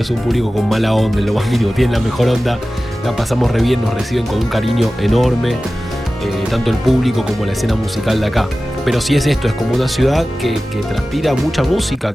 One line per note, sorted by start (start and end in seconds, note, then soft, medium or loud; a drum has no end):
0.00 0.12 F1 loud
0.00 0.12 G2 medium
0.00 0.29 F3 medium
0.00 0.28 B3 medium
0.00 0.29 B3 medium
0.00 0.28 D4 medium
0.00 0.28 G4 medium
0.00 1.11 G4 medium
0.15 0.28 F#1 medium
0.15 0.25 D4 medium
0.15 0.25 G4 medium
0.15 0.25 B4 medium
0.15 0.26 F5 medium
0.15 closed hi-hat medium
0.29 0.65 G1 medium
0.29 0.94 G2 medium
0.29 1.12 E3 medium
0.29 1.12 G3 medium
0.29 1.94 C4 medium
0.29 kick medium
0.29 closed hi-hat medium
0.56 0.66 E4 medium
0.56 0.66 G4 medium
0.56 0.67 C5 medium
0.56 0.67 G5 medium
0.56 closed hi-hat medium
0.71 0.94 A1 medium
0.71 snare loud
0.71 closed hi-hat medium
0.96 1.10 G1 medium
0.96 1.07 E4 medium
0.96 1.07 G4 medium
0.96 1.07 C5 medium
0.96 1.07 E5 medium
0.96 closed hi-hat medium
1.12 1.48 G#1 medium
1.12 1.76 G#2 medium
1.12 1.94 F#3 medium
1.12 1.94 A#3 medium
1.12 1.38 F#4 soft
1.12 1.94 G#4 medium
1.12 1.38 D#5 soft
1.12 kick loud
1.12 closed hi-hat medium
1.26 snare soft
1.39 1.54 D#4 medium
1.39 1.49 F#4 medium
1.39 1.49 A#4 medium
1.39 1.49 C5 medium
1.39 1.54 C5 medium
1.39 1.49 G#5 medium
1.39 closed hi-hat medium
1.53 1.89 F1 medium
1.53 1.93 D#3 medium
1.53 1.93 F#3 medium
1.53 1.93 A#3 medium
1.53 1.94 C4 medium
1.53 1.94 G#4 medium
1.53 snare loud
1.53 closed hi-hat medium
1.80 1.90 F#4 medium
1.80 1.90 A#4 medium
1.80 1.90 C5 medium
1.80 1.91 G#5 medium
1.80 kick medium
1.80 closed hi-hat medium
1.95 2.30 C#2 loud
1.95 2.59 C3 medium
1.95 2.38 C3 medium
1.95 2.63 F3 medium
1.95 2.23 G#3 medium
1.95 kick loud
1.95 crash loud
1.95 tambourine medium
2.22 2.37 A#3 loud
2.22 2.31 D#4 medium
2.22 2.32 G#4 medium
2.22 2.32 C5 medium
2.22 2.32 C#5 medium
2.22 2.32 F5 medium
2.22 ride medium
2.22 tambourine medium
2.36 2.58 C2 loud
2.36 2.63 C3 medium
2.36 2.63 C4 loud
2.36 snare loud
2.36 clap loud
2.36 ride medium
2.36 tambourine loud
2.61 2.79 A#1 medium
2.61 3.19 C#3 medium
2.61 3.18 F3 medium
2.61 3.41 G#3 medium
2.61 3.19 C#4 loud
2.61 2.72 D#4 medium
2.61 2.72 G#4 medium
2.61 2.72 C5 medium
2.61 2.72 C#5 medium
2.61 2.73 G#5 medium
2.61 ride medium
2.61 tambourine medium
2.77 3.12 G#1 medium
2.77 kick loud
2.77 ride medium
2.77 tambourine medium
2.90 snare soft
3.03 3.13 D#4 medium
3.03 3.13 G#4 medium
3.03 3.13 C5 medium
3.03 3.14 C#5 medium
3.03 3.14 F5 medium
3.03 ride medium
3.03 tambourine medium
3.18 3.41 C2 medium
3.18 3.57 D#3 medium
3.18 3.57 F3 medium
3.18 3.60 C4 loud
3.18 snare loud
3.18 clap loud
3.18 ride medium
3.18 tambourine loud
3.44 3.57 G#1 loud
3.44 3.54 D#4 medium
3.44 3.54 G#4 medium
3.44 3.54 C5 medium
3.44 3.54 C#5 medium
3.44 3.55 D#5 medium
3.44 kick loud
3.44 ride medium
3.44 tambourine medium
3.59 3.94 F#1 loud
3.59 4.37 C#3 medium
3.59 4.37 F3 medium
3.59 3.98 A#3 loud
3.59 kick loud
3.59 ride medium
3.59 tambourine medium
3.85 3.95 C#4 medium
3.85 3.95 F4 medium
3.85 3.96 F#4 medium
3.85 3.96 A#4 medium
3.85 3.96 F5 medium
3.85 ride medium
3.85 tambourine medium
4.00 4.22 C#2 loud
4.00 4.25 A#3 medium
4.00 snare loud
4.00 clap loud
4.00 ride medium
4.00 tambourine loud
4.26 4.39 C2 medium
4.26 4.42 C3 medium
4.26 4.42 C4 loud
4.26 4.36 C#4 medium
4.26 4.36 F4 medium
4.26 4.36 F#4 medium
4.26 4.37 A#4 medium
4.26 4.37 F#5 medium
4.26 snare soft
4.26 ride medium
4.26 tambourine medium
4.41 4.76 C#2 loud
4.41 4.81 C#3 loud
4.41 5.19 F3 medium
4.41 5.20 A#3 medium
4.41 4.81 C#4 loud
4.41 kick loud
4.41 ride medium
4.41 tambourine medium
4.54 snare soft
4.67 4.77 C#4 medium
4.67 4.77 F4 medium
4.67 4.77 F#4 medium
4.67 4.78 A#4 medium
4.67 4.78 C5 medium
4.67 ride medium
4.67 tambourine medium
4.82 5.04 A#1 loud
4.82 5.07 C#3 loud
4.82 5.07 C#4 loud
4.82 snare loud
4.82 clap loud
4.82 ride medium
4.82 tambourine loud
5.08 5.21 D2 loud
5.08 5.23 C4 loud
5.08 5.18 C#4 medium
5.08 5.18 F4 medium
5.08 5.18 F#4 medium
5.08 5.19 A#4 medium
5.08 5.19 D#5 medium
5.08 kick loud
5.08 ride medium
5.08 tambourine medium
5.23 5.58 D#2 loud
5.23 5.64 C#3 medium
5.23 5.87 D#3 medium
5.23 5.63 F#3 medium
5.23 5.50 A#3 loud
5.23 kick loud
5.23 ride medium
5.23 tambourine medium
5.49 5.64 C3 loud
5.49 5.64 C4 loud
5.49 5.59 C#4 medium
5.49 5.60 F4 medium
5.49 5.60 F#4 medium
5.49 5.60 A#4 medium
5.49 5.60 D#5 medium
5.49 ride medium
5.49 tambourine medium
5.64 5.87 F2 loud
5.64 6.05 C#3 loud
5.64 6.42 F3 medium
5.64 6.04 F#3 medium
5.64 6.05 C#4 loud
5.64 snare loud
5.64 clap loud
5.64 ride medium
5.64 tambourine loud
5.90 6.03 C#2 medium
5.90 6.00 C#4 medium
5.90 6.01 F4 medium
5.90 6.01 F#4 medium
5.90 6.01 A#4 medium
5.90 6.01 F5 medium
5.90 snare soft
5.90 ride medium
5.90 tambourine medium
6.05 6.41 A#1 loud
6.05 6.30 D#3 loud
6.05 6.83 F#3 medium
6.05 6.83 A#3 medium
6.05 6.30 D#4 loud
6.05 kick loud
6.05 ride medium
6.05 tambourine medium
6.19 snare soft
6.31 6.45 D#3 loud
6.31 6.42 C#4 medium
6.31 6.45 D#4 loud
6.31 6.42 F4 medium
6.31 6.42 F#4 medium
6.31 6.42 A#4 medium
6.31 6.42 D#5 medium
6.31 ride medium
6.31 tambourine medium
6.46 6.69 G#1 loud
6.46 6.73 C#3 loud
6.46 6.73 C#4 loud
6.46 snare loud
6.46 clap loud
6.46 ride medium
6.46 tambourine loud
6.72 6.85 G1 medium
6.72 6.88 C4 loud
6.72 6.82 C#4 medium
6.72 6.82 F4 medium
6.72 6.83 F#4 medium
6.72 6.83 A#4 medium
6.72 6.83 F#5 medium
6.72 kick loud
6.72 ride medium
6.72 tambourine medium
6.86 7.23 G#1 loud
6.86 7.51 G#2 medium
6.86 7.29 C#3 medium
6.86 7.28 F#3 medium
6.86 7.28 A#3 loud
6.86 kick loud
6.86 ride medium
6.86 tambourine medium
7.13 7.23 C#4 medium
7.13 7.24 F#4 medium
7.13 7.24 G#4 medium
7.13 7.24 A#4 medium
7.13 7.24 D#5 medium
7.13 ride medium
7.13 tambourine medium
7.28 7.51 A#1 medium
7.28 7.70 C#3 medium
7.28 7.69 F#3 medium
7.28 7.67 A#3 loud
7.28 snare loud
7.28 clap loud
7.28 ride medium
7.28 tambourine loud
7.54 7.67 G#1 medium
7.54 7.65 C#4 medium
7.54 7.65 F#4 medium
7.54 7.65 G#4 medium
7.54 7.65 A#4 medium
7.54 7.65 D#5 medium
7.54 ride medium
7.54 tambourine medium
7.69 7.92 F#1 loud
7.69 7.96 C#3 medium
7.69 8.10 F#3 medium
7.69 8.10 A#3 medium
7.69 7.96 C#4 loud
7.69 kick loud
7.69 ride medium
7.69 tambourine medium
7.82 snare soft
7.96 8.12 A#1 medium
7.96 8.05 C#4 medium
7.96 8.06 F#4 medium
7.96 8.06 G#4 medium
7.96 8.06 A#4 medium
7.96 8.06 C5 medium
7.96 ride medium
7.96 tambourine medium
8.10 8.34 D#2 loud
8.10 8.49 C#3 medium
8.10 8.49 F#3 medium
8.10 8.49 A#3 medium
8.10 snare loud
8.10 clap loud
8.10 ride medium
8.10 tambourine loud
8.36 8.49 C2 medium
8.36 8.47 C#4 medium
8.36 8.47 F#4 medium
8.36 8.47 G#4 medium
8.36 8.47 A#4 medium
8.36 8.47 C#5 medium
8.36 kick medium
8.36 ride medium
8.36 tambourine medium
8.51 8.86 C#2 loud
8.51 9.15 C#3 medium
8.51 10.14 F3 medium
8.51 8.91 F3 medium
8.51 8.91 G#3 medium
8.51 11.95 C4 medium
8.51 8.90 C4 loud
8.51 10.14 F4 medium
8.51 10.14 G#4 medium
8.51 kick loud
8.51 ride medium
8.51 tambourine medium
8.76 8.87 C#4 medium
8.76 8.87 F4 medium
8.76 8.87 G#4 medium
8.76 8.87 C5 medium
8.76 8.87 F5 medium
8.76 ride medium
8.76 tambourine medium
8.92 9.27 C2 medium
8.92 9.33 F3 medium
8.92 9.32 G#3 medium
8.92 9.30 C4 loud
8.92 snare loud
8.92 clap loud
8.92 ride medium
8.92 tambourine loud
9.18 9.28 C#4 medium
9.18 9.28 F4 medium
9.18 9.28 G#4 medium
9.18 9.29 C5 medium
9.18 9.29 F5 medium
9.18 snare soft
9.18 ride medium
9.18 tambourine medium
9.33 9.68 G#1 loud
9.33 9.59 C#3 loud
9.33 10.12 F3 medium
9.33 10.11 G#3 medium
9.33 9.59 C#4 loud
9.33 kick loud
9.33 ride medium
9.33 tambourine medium
9.46 snare soft
9.59 9.74 C#3 medium
9.59 9.69 C#4 medium
9.59 9.74 C#4 loud
9.59 9.69 F4 medium
9.59 9.69 G#4 medium
9.59 9.70 C5 medium
9.59 9.70 F5 medium
9.59 ride medium
9.59 tambourine medium
9.73 9.97 A#1 loud
9.73 10.00 D#3 loud
9.73 10.00 D#4 loud
9.73 snare loud
9.73 clap loud
9.73 ride medium
9.73 tambourine loud
9.99 10.13 F1 medium
9.99 10.16 C#3 medium
9.99 10.10 C#4 medium
9.99 10.16 C#4 loud
9.99 10.10 F4 medium
9.99 10.10 G#4 medium
9.99 10.10 C5 medium
9.99 10.11 F5 medium
9.99 kick medium
9.99 ride medium
9.99 tambourine soft
10.14 10.50 F#1 loud
10.14 10.81 F3 medium
10.14 10.81 G#3 medium
10.14 11.77 G#3 medium
10.14 10.81 C4 loud
10.14 11.95 F4 medium
10.14 11.78 A#4 medium
10.14 kick loud
10.14 ride medium
10.14 tambourine medium
10.41 10.51 C4 medium
10.41 10.51 F#4 medium
10.41 10.51 G#4 medium
10.41 10.51 A#4 medium
10.41 10.52 F5 medium
10.41 ride medium
10.41 tambourine medium
10.56 10.84 G#1 loud
10.56 snare loud
10.56 clap loud
10.56 ride medium
10.56 tambourine loud
10.82 10.96 A#1 medium
10.82 10.92 C4 medium
10.82 10.92 F#4 medium
10.82 10.93 G#4 medium
10.82 10.93 A#4 medium
10.82 10.93 F5 loud
10.82 ride medium
10.82 tambourine medium
10.96 11.32 C#2 medium
10.96 11.38 C#3 medium
10.96 11.38 F3 medium
10.96 11.10 A#3 medium
10.96 kick loud
10.96 ride medium
10.96 tambourine medium
11.10 snare soft
11.23 11.38 A#3 medium
11.23 11.33 C4 medium
11.23 11.34 F#4 medium
11.23 11.34 G#4 medium
11.23 11.34 A#4 medium
11.23 11.34 F5 medium
11.23 ride medium
11.23 tambourine medium
11.38 11.74 D#2 loud
11.38 11.77 C#3 medium
11.38 11.77 F3 medium
11.38 11.77 A#3 loud
11.38 snare loud
11.38 clap loud
11.38 ride medium
11.38 tambourine loud
11.64 11.74 C4 medium
11.64 11.75 F#4 medium
11.64 11.75 G#4 medium
11.64 11.75 A#4 medium
11.64 11.75 F5 medium
11.64 kick loud
11.64 ride medium
11.64 tambourine medium
11.78 11.95 G#1 loud
11.78 11.95 G#2 medium
11.78 11.95 C3 medium
11.78 11.95 D#3 medium
11.78 11.95 G#3 medium
11.78 11.95 G#3 loud
11.78 11.95 A#4 medium
11.78 kick loud
11.78 ride medium
11.78 tambourine medium